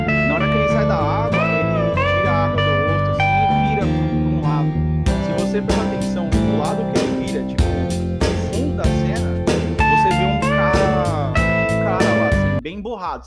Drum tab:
HH |--------|--------|xxxxxxxx|xxxxxxxx|
SD |--------|--------|--o---o-|--o---o-|
BD |--------|--------|o-o-o---|o-o-o--o|

HH |xxxxxxxx|
SD |--o---o-|
BD |--o-o--o|